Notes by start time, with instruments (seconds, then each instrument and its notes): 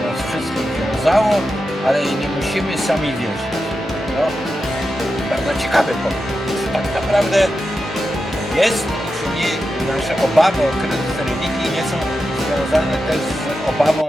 Already playing: overdriven electric guitar C4 C5
0.00 picked electric bass G2, overdriven electric guitar C3 G3 C4
0.19 picked electric bass A2, overdriven electric guitar C3 G3 C4 E4 E5, kick, crash
0.37 picked electric bass E2, overdriven electric guitar C3 G3 C4
0.56 picked electric bass C2, overdriven electric guitar C3 G3 C4 C5, snare, crash
0.74 picked electric bass C2, overdriven electric guitar C3 G3 C4 D4 D5, kick
0.93 picked electric bass C2, overdriven electric guitar C3 G3 C4 E4 E5, kick, crash
1.12 picked electric bass C2, overdriven electric guitar C3 G3 C4, kick
1.31 picked electric bass C2, overdriven electric guitar C3 G3 C4, snare, crash
1.49 picked electric bass G1, overdriven electric guitar G2 D3 G3, kick
1.67 picked electric bass G1, overdriven electric guitar G2 D3 G3 B3 B4, crash
1.86 overdriven electric guitar G2 D3 G3, picked electric bass G2
2.04 picked electric bass G1, overdriven electric guitar G2 D3 G3 C4 C5, snare, crash
2.22 picked electric bass G1, overdriven electric guitar G2 D3 G3 D4 D5, kick
2.41 picked electric bass G1, overdriven electric guitar G2 D3 G3, kick, crash
2.60 picked electric bass G1, overdriven electric guitar G2 D3 G3, kick
2.79 picked electric bass G#1, overdriven electric guitar G2 D3 G3, snare, crash
2.95 picked electric bass A1, overdriven electric guitar A2 E3 A3 E4 E5, kick
3.15 picked electric bass G2, overdriven electric guitar A2 E3 A3, crash
3.34 picked electric bass C2, overdriven electric guitar A2 E3 A3
3.52 picked electric bass A1, overdriven electric guitar A2 E3 A3, snare, crash
3.71 picked electric bass A1, overdriven electric guitar A2 E3 A3, kick
3.89 picked electric bass A1, overdriven electric guitar A2 E3 A3, kick, crash
4.08 picked electric bass A1, overdriven electric guitar A2 E3 A3 C4 C5, kick
4.27 picked electric bass A1, overdriven electric guitar A2 E3 A3, snare
4.45 picked electric bass A1, overdriven electric guitar A2 E3 A3 D4 D5, snare
4.62 picked electric bass C2, overdriven electric guitar C3 G3 C4 E4 E5, kick, crash
4.81 picked electric bass C2, overdriven electric guitar C3 G3 C4 E4 E5, kick, crash
4.99 picked electric bass C2, overdriven electric guitar C3 G3 C4 G4 G5, snare, crash
5.17 picked electric bass A1, overdriven electric guitar C3 G3 C4 E4 E5, kick, crash
5.36 picked electric bass C2, overdriven electric guitar C3 G3 C4, kick, crash
5.54 picked electric bass C2, overdriven electric guitar C3 G3 C4 E4 E5, kick, crash
5.73 picked electric bass G1, overdriven electric guitar C3 G3 C4, snare, crash
5.91 picked electric bass C2, overdriven electric guitar C3 G3 C4 F4 F5, crash
6.10 picked electric bass C2, overdriven electric guitar C3 G3 C4 E4 E5, kick, crash
6.29 picked electric bass C2, overdriven electric guitar C3 G3 C4 G4 G5, kick, crash
6.47 picked electric bass C2, overdriven electric guitar C3 G3 C4, snare, crash
6.66 picked electric bass C2, overdriven electric guitar C3 G3 C4 E4 E5, kick, crash
6.84 picked electric bass C2, overdriven electric guitar C3 G3 C4, kick, crash
7.03 picked electric bass C2, overdriven electric guitar C3 G3 C4 E4 E5, kick, crash
7.20 picked electric bass C2, overdriven electric guitar C3 G3 C4, snare, crash
7.39 picked electric bass G#1, overdriven electric guitar G#2 D#3 G#3 G4 G5, kick, crash
7.57 picked electric bass G#1, overdriven electric guitar G#2 D#3 G#3 G#4 G#5, crash
7.76 picked electric bass G#1, overdriven electric guitar G#2 D#3 G#3 G#4 G#5, kick, crash
7.94 picked electric bass G#1, overdriven electric guitar G#2 D#3 G#3 C5 C6, snare, crash
8.13 picked electric bass F1, overdriven electric guitar G#2 D#3 G#3 G#4 G#5, kick, crash
8.31 picked electric bass G#1, overdriven electric guitar G#2 D#3 G#3, kick, crash
8.50 picked electric bass G#1, overdriven electric guitar G#2 D#3 G#3 G#4 G#5, kick, crash
8.69 picked electric bass C2, overdriven electric guitar G#2 D#3 G#3, snare, crash
8.87 picked electric bass A#1, overdriven electric guitar A#2 F3 A#3 A#4 A#5, kick, crash
9.06 picked electric bass A#1, overdriven electric guitar A#2 F3 A#3 A4 A5, crash
9.24 picked electric bass A#1, overdriven electric guitar A#2 F3 A#3 A#4 A#5, kick, crash
9.43 picked electric bass A#1, overdriven electric guitar A#2 F3 A#3, snare, crash
9.61 picked electric bass A#1, overdriven electric guitar A#2 F3 A#3 G4 G5, kick, crash
9.79 picked electric bass A#1, overdriven electric guitar A#2 F3 A#3, kick, crash
9.97 picked electric bass A#1, overdriven electric guitar A#2 F3 A#3 E4 E5, kick, crash
10.17 picked electric bass A#1, overdriven electric guitar A#2 F3 A#3, snare, crash
10.34 picked electric bass A#1, overdriven electric guitar A#2 F3 A#3 F4 F5, crash
10.52 picked electric bass C2, overdriven electric guitar C3 G3 C4 G4 G5, kick, crash
10.71 picked electric bass C2, overdriven electric guitar C3 G3 C4 G4 G5, kick, crash
10.89 picked electric bass C2, overdriven electric guitar C3 G3 C4 B4 B5, snare, crash
11.08 picked electric bass A1, overdriven electric guitar C3 G3 C4, kick, crash
11.27 picked electric bass C2, overdriven electric guitar C3 G3 C4, kick, crash
11.45 picked electric bass C2, overdriven electric guitar C3 G3 C4 E4 E5, kick, crash
11.63 picked electric bass G1, overdriven electric guitar C3 G3 C4, snare, crash
11.80 picked electric bass C2, overdriven electric guitar C3 G3 C4 F4 F5, crash
12.00 picked electric bass C2, overdriven electric guitar C3 G3 C4 G4 G5, kick, crash
12.18 picked electric bass C2, overdriven electric guitar C3 G3 C4 G4 G5, kick, crash
12.38 picked electric bass C2, overdriven electric guitar C3 G3 C4 B4 B5, snare, crash
12.56 picked electric bass C2, overdriven electric guitar C3 G3 C4, kick, crash
12.75 picked electric bass C2, overdriven electric guitar C3 G3 C4, kick, crash
12.92 picked electric bass C2, overdriven electric guitar C3 G3 C4 C5, kick, crash
13.12 picked electric bass G1, overdriven electric guitar C3 G3 C4, snare, crash
13.29 picked electric bass G#1, overdriven electric guitar G#2 D#3 G#3 D4 D5, kick, crash
13.47 picked electric bass G#1, overdriven electric guitar G#2 D#3 G#3 D#4 D#5, crash
13.64 picked electric bass G#1, overdriven electric guitar G#2 D#4 D#5, kick, crash
13.68 overdriven electric guitar D#3 G#3
13.85 picked electric bass G#1, overdriven electric guitar G#2 D#3 G#3, snare, crash